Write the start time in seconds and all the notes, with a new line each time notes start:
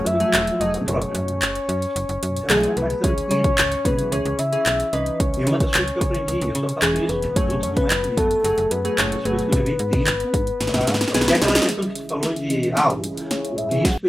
Already playing: F#3 A3 G#4
0.06 F#2 E5, closed hi-hat
0.20 F#3 A3 G#4, closed hi-hat
0.33 E1, clap, closed hi-hat
0.47 closed hi-hat
0.60 F1 F#3 A3 G#4 D#5, closed hi-hat
0.74 closed hi-hat
0.87 F#1 C#5, closed hi-hat
1.02 closed hi-hat
1.15 F#2, closed hi-hat
1.28 closed hi-hat
1.42 F#1, clap, closed hi-hat
1.55 closed hi-hat
1.69 F#2, closed hi-hat
1.82 closed hi-hat
1.96 F#1, closed hi-hat
2.09 F#1, closed hi-hat
2.23 F#2, closed hi-hat
2.37 closed hi-hat
2.50 B1 F#3 A3 G#4, clap, closed hi-hat
2.63 closed hi-hat
2.77 C2 B4, closed hi-hat
2.90 closed hi-hat
3.04 C#2 E3 C#4 G#4 C#5, kick, closed hi-hat
3.18 closed hi-hat
3.31 C#3 C#5, closed hi-hat
3.44 kick, closed hi-hat
3.58 C#2, clap, closed hi-hat
3.72 closed hi-hat
3.85 C#3 E3 C#4 G#4 B4, kick, closed hi-hat
3.99 closed hi-hat
4.12 C#2 E3 C#4 G#4 C#5, closed hi-hat
4.25 C#2, closed hi-hat
4.39 C#3 E5, closed hi-hat
4.52 E3 C#4 G#4, closed hi-hat
4.66 B1, clap, closed hi-hat
4.80 closed hi-hat
4.93 C2 E3 C#4 B4 D#5, closed hi-hat
5.06 closed hi-hat
5.20 C#2 C#5, kick, closed hi-hat
5.34 closed hi-hat
5.47 C#3, closed hi-hat
5.60 kick, closed hi-hat
5.74 C#2, clap, closed hi-hat
5.88 closed hi-hat
6.01 C#3, kick, closed hi-hat
6.14 closed hi-hat
6.28 C#2, closed hi-hat
6.41 C#2, closed hi-hat
6.55 C#3, closed hi-hat
6.69 closed hi-hat
6.82 E1 E3 C#4 G#4, clap, closed hi-hat
6.96 closed hi-hat
7.09 F1 B4, closed hi-hat
7.22 closed hi-hat
7.36 F#1 F#3 A3 G#4 C#5, kick, closed hi-hat
7.50 closed hi-hat
7.63 F#2 C#5, closed hi-hat
7.76 B4, kick, closed hi-hat
7.90 F#1, clap, closed hi-hat
8.04 closed hi-hat
8.17 F#2 F#3 A3 B3 A4, kick, closed hi-hat
8.31 closed hi-hat
8.44 F#1 F#3 A3 G#4, closed hi-hat
8.58 F#1, closed hi-hat
8.71 F#2 B4, closed hi-hat
8.85 F#3 A3 G#4, closed hi-hat
8.98 F#1 C#5, clap, closed hi-hat
9.12 closed hi-hat
9.25 G1 F#3 A3 G#4 B4, closed hi-hat
9.39 closed hi-hat
9.52 G#1, kick, closed hi-hat
9.66 closed hi-hat
9.79 G#2, closed hi-hat
9.93 kick, closed hi-hat
10.06 G#1, clap, closed hi-hat
10.20 closed hi-hat
10.34 G#2, kick, closed hi-hat
10.47 closed hi-hat
10.61 G#1, snare, closed hi-hat
10.67 snare
10.74 G#1, snare, closed hi-hat
10.81 snare
10.87 G#2, snare, closed hi-hat
10.94 snare
11.01 snare, closed hi-hat
11.08 snare
11.14 B1 D#3 B3 G#4 B4, snare, closed hi-hat
11.21 snare
11.28 snare, closed hi-hat
11.35 snare
11.42 C2 D#5, snare, closed hi-hat
11.48 snare
11.55 snare, closed hi-hat
11.62 snare
11.68 C#2 C#3 E3 C#4 E4 G#4 E5, snare, closed hi-hat
11.82 C#3, closed hi-hat
11.95 C#3 E5, closed hi-hat
12.09 closed hi-hat
12.23 snare, closed hi-hat
12.36 E3, closed hi-hat
12.49 C#3 E3 C#4 E4 D#5, closed hi-hat
12.63 closed hi-hat
12.77 snare, closed hi-hat
12.90 closed hi-hat
13.04 closed hi-hat
13.17 C#3, closed hi-hat
13.31 C#3 C#5, snare, closed hi-hat
13.45 closed hi-hat
13.58 C#5 E5, closed hi-hat
13.71 E3 C#4 G#4, closed hi-hat
13.85 C#3 F#5, kick, snare, closed hi-hat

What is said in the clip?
fazer alguma ordenança própria, né? Então é mais tranquilo. Tem... É uma das coisas que eu aprendi, eu só faço isso. As outras não é comigo. É uma das coisas que eu levei tempo para. Tá Que é aquela questão que tu falou de. Ah, o, o bispo